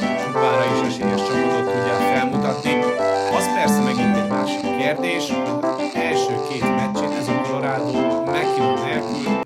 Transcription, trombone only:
4.31 4.61 D4 medium
4.63 4.71 D4 medium
4.80 4.87 C4 medium
4.97 5.15 C4 medium
5.13 5.31 D4 medium
5.30 5.47 C4 medium
5.46 5.62 D4 medium
5.63 5.70 E4 loud
5.78 5.86 D4 medium
5.95 6.02 F4 medium
6.11 6.42 G4 medium
6.96 7.26 D4 medium
7.28 7.43 D4 medium
7.44 7.60 C4 medium
7.61 7.68 C4 medium
7.77 7.93 D4 medium
7.94 8.29 E4 loud
8.27 8.45 F4 loud
8.43 8.77 G4 loud
8.76 9.09 F4 medium

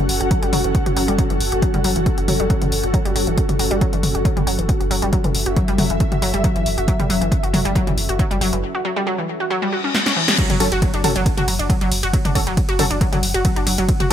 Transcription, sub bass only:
0.09 0.20 F#1 loud
0.20 0.31 F#1 medium
0.42 0.52 F#1 medium
0.53 0.64 F#1 loud
0.64 0.74 F#1 medium
0.86 0.96 F#1 medium
0.97 1.08 F#1 loud
1.08 1.18 F#1 medium
1.30 1.40 F#1 medium
1.40 1.51 F#1 loud
1.52 1.62 F#1 medium
1.74 1.84 F#1 medium
1.84 1.95 F#1 loud
1.96 2.06 F#1 medium
2.18 2.27 F#1 medium
2.28 2.39 F#1 loud
2.40 2.50 F#1 medium
2.62 2.71 F#1 medium
2.72 2.83 F#1 loud
2.83 2.93 F#1 medium
3.05 3.15 F#1 medium
3.16 3.27 F#1 loud
3.27 3.37 F#1 medium
3.49 3.59 F#1 medium
3.59 3.70 F#1 loud
3.71 3.81 F#1 medium
3.93 4.03 F#1 medium
4.03 4.14 F#1 loud
4.15 4.25 F#1 medium
4.37 4.46 F#1 medium
4.47 4.58 F#1 loud
4.59 4.69 F#1 medium
4.81 4.90 F#1 medium
4.91 5.02 F#1 loud
5.02 5.13 F#1 medium
5.24 5.34 F#1 medium
5.35 5.46 F#1 loud
5.46 5.56 F#1 medium
5.68 5.78 F#1 medium
5.78 5.89 F#1 medium
5.90 6.00 F#1 medium
6.12 6.21 F#1 medium
6.22 6.33 F#1 loud
6.34 6.44 F#1 medium
6.55 6.65 F#1 medium
6.66 6.77 F#1 loud
6.78 6.88 F#1 medium
6.99 7.09 F#1 medium
7.10 7.21 F#1 loud
7.21 7.31 F#1 medium
7.43 7.53 F#1 medium
7.53 7.65 F#1 loud
7.65 7.75 F#1 medium
7.87 7.97 F#1 medium
7.97 8.08 F#1 loud
8.09 8.19 F#1 medium
8.31 8.40 F#1 medium
8.41 8.52 F#1 loud
8.53 8.63 F#1 medium
10.50 10.60 F#1 medium
10.60 10.71 F#1 loud
10.72 10.82 F#1 medium
10.94 11.03 F#1 medium
11.04 11.15 F#1 loud
11.15 11.26 F#1 medium
11.37 11.47 F#1 medium
11.48 11.59 F#1 loud
11.59 11.69 F#1 medium
11.81 11.91 F#1 medium
11.91 12.02 F#1 loud
12.03 12.13 F#1 medium
12.25 12.35 F#1 medium
12.35 12.46 F#1 loud
12.47 12.57 F#1 medium
12.69 12.79 F#1 medium
12.79 12.90 F#1 loud
12.91 13.01 F#1 medium
13.13 13.22 F#1 medium
13.23 13.34 F#1 loud
13.34 13.45 F#1 medium
13.56 13.66 F#1 medium
13.67 13.78 F#1 loud
13.78 13.88 F#1 medium
14.00 14.10 F#1 medium

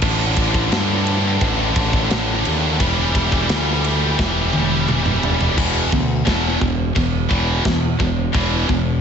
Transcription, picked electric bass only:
0.02 0.35 A1 loud
0.37 0.69 A1 medium
0.72 1.37 G2 loud
1.41 1.73 A1 loud
1.76 2.08 A1 medium
2.12 2.43 A1 medium
2.47 2.78 D#2 medium
2.81 3.12 E1 loud
3.15 3.47 E1 medium
3.50 4.15 D2 loud
4.19 4.51 E1 loud
4.55 4.87 E1 medium
4.89 5.21 E1 medium
5.23 5.55 E1 loud
5.58 5.87 E1 medium
5.93 6.21 D2 medium
6.27 6.56 E1 loud
6.62 6.90 E1 medium
6.96 7.25 E1 loud
7.31 7.60 E1 medium
7.65 7.94 E2 medium
8.00 8.29 E1 medium
8.35 8.64 E1 loud
8.69 8.98 E1 medium

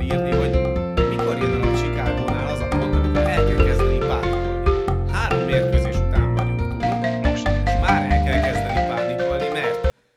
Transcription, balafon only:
0.00 0.35 C5 loud
0.32 1.00 A4 loud
0.98 1.19 A#4 loud
1.20 1.42 A#4 medium
1.41 1.51 G4 medium
1.63 2.03 F4 medium
3.16 3.38 D5 loud
3.37 3.59 A#4 loud
3.60 3.81 A4 loud
3.80 4.02 G4 medium
4.01 4.23 A4 medium
4.23 4.67 F4 medium
4.66 5.33 G4 medium
5.31 5.53 A4 loud
5.53 6.56 C5 medium
6.83 7.04 F5 medium
7.04 7.14 E5 medium
7.25 7.45 D5 medium
7.46 7.66 D5 medium
7.67 7.87 F5 medium
7.88 8.10 F5 loud
7.88 8.68 G5 loud
8.11 8.31 F5 loud
8.33 8.37 E5 medium
8.38 8.43 E5 medium
8.44 8.54 E5 loud
8.55 8.71 F5 medium
8.69 8.75 G5 medium
8.77 8.86 F5 loud
8.97 9.18 D5 medium
9.20 9.42 C5 medium
9.41 9.63 A4 medium
9.64 9.85 A#4 medium
9.84 9.90 C5 medium

